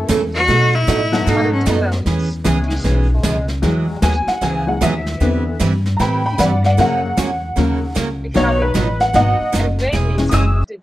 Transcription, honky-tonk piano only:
1.12 1.63 F#3 medium
1.12 1.64 B3 medium
1.12 1.64 D#4 medium
1.12 1.64 F#4 medium
1.12 1.64 A4 medium
2.44 3.04 G#3 medium
2.44 3.04 B3 medium
2.44 3.05 C#4 medium
2.44 3.05 E4 medium
2.44 3.05 G#4 medium
3.62 3.92 E3 medium
3.62 3.92 F#3 medium
3.62 3.92 G#3 medium
4.03 4.27 G#5 loud
4.28 4.42 F#5 medium
4.43 4.67 G#5 medium
4.67 4.80 E3 soft
4.67 4.80 F#3 soft
4.67 4.80 G#3 soft
4.67 4.82 F#5 medium
4.83 5.59 E5 medium
5.21 5.50 D3 medium
5.21 5.50 E3 medium
5.21 5.51 B3 medium
5.97 6.23 G5 medium
5.97 6.00 A#5 medium
6.01 6.25 B5 medium
6.26 6.39 G5 medium
6.26 6.39 B5 medium
6.39 6.63 D5 medium
6.39 6.64 F#5 medium
6.65 6.78 D5 medium
6.65 6.79 F#5 medium
6.78 7.08 C#3 medium
6.78 7.08 F#3 medium
6.78 7.08 A#3 medium
6.78 7.94 F#5 loud
7.57 7.80 C#3 medium
7.57 7.80 F#3 soft
7.57 7.80 A#3 medium
8.35 8.65 D#3 medium
8.35 8.65 F#3 medium
8.35 8.65 B3 medium
8.35 8.61 C#5 loud
8.62 9.00 B4 medium
9.01 9.14 F#5 loud
9.14 9.37 D#3 soft
9.14 9.37 F#3 soft
9.14 9.38 B3 soft
9.14 9.52 D#5 medium
9.14 9.53 F#5 loud
10.17 10.64 E3 medium
10.17 10.64 G#3 medium
10.17 10.64 C#4 medium
10.29 10.32 D#6 medium
10.34 10.58 E6 medium

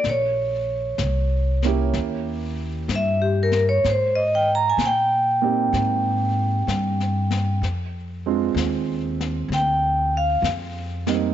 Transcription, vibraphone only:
0.10 1.93 C#5 medium
2.96 3.24 E5 medium
3.22 3.52 G4 soft
3.43 3.63 A#4 medium
3.69 3.84 C#5 medium
3.90 4.18 C5 medium
4.15 4.47 D#5 medium
4.35 4.41 G5 medium
4.55 4.72 A#5 medium
4.70 4.79 G#5 medium
4.86 7.62 G5 medium
9.54 10.13 G5 medium
10.17 10.45 F5 medium

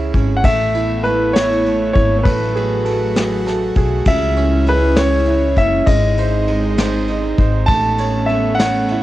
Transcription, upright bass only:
0.14 0.42 G#1 medium
0.44 1.91 A1 medium
1.96 2.24 G#1 medium
2.25 3.72 A1 medium
3.76 4.05 B1 medium
4.06 5.53 C#2 loud
5.57 5.85 F#1 medium
5.87 7.34 G#1 medium
7.38 7.67 G#1 medium
7.69 9.03 A1 medium

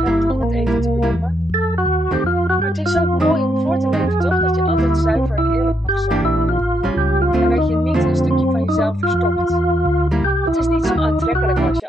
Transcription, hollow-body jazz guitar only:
0.06 0.27 G3 medium
0.06 0.28 A#3 medium
0.06 0.28 E4 medium
0.67 0.77 G3 medium
0.67 0.78 A#3 medium
0.67 0.78 E4 medium
1.03 1.14 G3 medium
1.03 1.14 A#3 medium
1.03 1.14 E4 medium
2.11 2.22 D#3 medium
2.11 2.22 A3 medium
2.11 2.23 C4 medium
3.20 3.31 D#3 medium
3.20 3.31 G#3 medium
3.20 3.32 C4 medium
3.93 4.04 D#3 medium
3.93 4.04 G#3 medium
3.93 4.04 C4 medium
4.78 4.99 G3 soft
4.78 4.99 A#3 medium
4.78 5.00 E4 medium
6.11 6.57 E3 medium
6.11 6.57 A#3 medium
6.11 6.57 D4 medium
6.11 6.58 G4 medium
6.83 7.30 G3 medium
6.83 7.30 C#4 medium
6.83 7.31 F4 medium
7.33 7.54 D3 medium
7.33 7.54 A3 medium
7.33 7.55 C4 medium
7.33 7.55 F4 medium
7.94 8.40 D3 medium
7.94 8.40 A3 medium
7.94 8.40 C4 medium
7.94 8.41 F4 medium
10.11 10.22 G3 medium
10.11 10.23 A#3 medium
10.11 10.23 E4 medium
10.84 10.95 G3 medium
10.84 10.96 A#3 medium
10.84 10.96 E4 medium
11.56 11.68 E3 medium
11.56 11.68 A#3 medium
11.56 11.68 D4 medium
11.56 11.68 G4 medium

